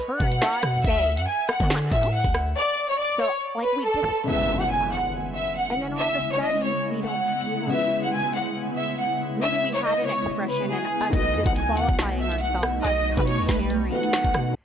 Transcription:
0.20 B2 F#5, kick, closed hi-hat
0.32 closed hi-hat
0.42 finger snap, snare
0.53 closed hi-hat
0.63 B2, cross-stick, closed hi-hat
0.84 D2 E5, kick, closed hi-hat
1.17 F#2 F#5, closed hi-hat
1.28 G#5
1.49 F#5, cross-stick
1.60 D3, kick
1.70 finger snap, snare, closed hi-hat
1.92 A2 E5, kick, closed hi-hat
2.03 closed hi-hat
2.13 F#5
2.24 D2, kick
2.34 cross-stick, closed hi-hat
2.56 D5
2.89 C#5
2.99 D5
3.20 C#5
3.63 B4
3.85 A4
4.24 C#3 G#3 B3 E4 E5, impact
4.29 E4 B4
4.60 F#5
4.70 G#5
4.92 F#5
5.35 E5
5.56 F#5
5.99 E5
6.32 C#5
6.42 D#5
6.63 C#5
7.06 F#5
7.67 C#3 G#3 B3 E5
7.72 E4 B4
8.03 F#5
8.13 G#5
8.35 F#5
8.78 E5
8.99 F#5
9.42 E5
9.75 C#5
9.85 D#5
10.06 C#5
10.49 B4
10.70 G#4
11.10 B1 D#3 A3 B3 D#4 D#5, kick, closed hi-hat
11.15 F#4 B4
11.35 F#2
11.46 B1 F#5, kick, closed hi-hat
11.56 G#5, closed hi-hat
11.67 D#2
11.77 F#5, closed hi-hat
11.89 B1, kick
11.99 finger snap, snare, closed hi-hat
12.20 E5
12.32 closed hi-hat
12.38 F#5, closed hi-hat
12.45 closed hi-hat
12.63 cross-stick, closed hi-hat
12.85 B1 D#5, closed hi-hat
13.17 B2 B4, kick, closed hi-hat
13.27 C#5, closed hi-hat
13.39 D#2
13.48 B1 B4, kick, snare, closed hi-hat
13.70 closed hi-hat
13.90 D#3 A3 B3 F#4 B4 F#5
14.03 closed hi-hat
14.13 finger snap, snare
14.24 B1, kick
14.34 B2, cross-stick, closed hi-hat

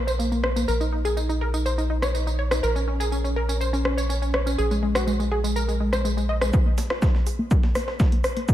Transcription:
Already playing: A#1
0.07 C5, tambourine
0.19 A#3, tambourine
0.32 A#3, tambourine
0.44 C5, cross-stick
0.56 A#3, tambourine
0.68 A#1 A#4, tambourine
0.80 D#4, tambourine
0.92 D#4
1.05 G#4, tambourine
1.17 D#4, tambourine
1.29 D#4, tambourine
1.41 A#4
1.54 D#4, tambourine
1.66 C5, tambourine
1.78 D#4, tambourine
1.90 D#4
2.02 C#5, cross-stick, tambourine
2.14 D#4, tambourine
2.27 D#4, tambourine
2.39 C#5
2.51 D#4, cross-stick, tambourine
2.63 A#1 A#4, tambourine
2.76 C#4, tambourine
2.88 C#4
3.00 G#4, tambourine
3.12 C#4, tambourine
3.24 C#4, tambourine
3.36 A#4
3.49 C#4, tambourine
3.61 C5, tambourine
3.73 C#4, tambourine
3.85 C#4, cross-stick
3.98 C#5, tambourine
4.09 C#4, tambourine
4.22 C#4, tambourine
4.34 C#5, cross-stick
4.46 C#4, tambourine
4.58 A#1 G#4, tambourine
4.71 G#3, tambourine
4.83 G#3
4.95 F#4, cross-stick, tambourine
5.07 G#3, tambourine
5.20 G#3, tambourine
5.31 G#4
5.44 G#3, tambourine
5.56 A#4, tambourine
5.68 G#3, tambourine
5.80 G#3
5.93 C5, cross-stick, tambourine
6.05 G#3, tambourine
6.17 G#3, tambourine
6.29 D#5
6.41 G#3, cross-stick, tambourine
6.53 G#4, kick, shaker
6.66 A#3
6.78 A#3, snare, open hi-hat, shaker
6.90 F4, cross-stick, snare
7.02 A#3, kick, snare, shaker
7.15 A#3, snare
7.26 G#4, open hi-hat, shaker
7.39 A#3
7.51 A#4, kick, shaker
7.63 A#3, snare
7.75 A#3, cross-stick, snare, open hi-hat, shaker
7.88 C5, snare
8.00 A#3, kick, snare, shaker
8.12 A#3, closed hi-hat
8.24 C5, cross-stick, open hi-hat, shaker
8.37 A#3, closed hi-hat
8.48 A#4, kick, shaker

